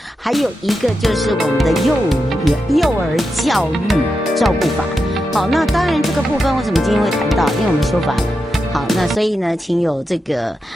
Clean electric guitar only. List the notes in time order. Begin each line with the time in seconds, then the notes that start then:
1.24 muted clean electric guitar stroke
1.40 A3
1.60 A#3
1.76 C4
1.96 muted clean electric guitar stroke
2.32 G3
2.84 A3
3.39 A#3
3.55 muted clean electric guitar stroke
3.75 A#3
3.90 D#4
4.26 muted clean electric guitar stroke
4.46 C4
4.62 D4
4.97 muted clean electric guitar stroke
5.17 G3
5.53 A#3
5.69 muted clean electric guitar stroke
5.89 A#3
6.05 muted clean electric guitar stroke
6.25 C4
6.41 D4
6.96 muted clean electric guitar stroke
7.13 A3
7.32 A#3
7.48 C4
7.68 muted clean electric guitar stroke
8.03 G3
8.55 A3
9.10 A#3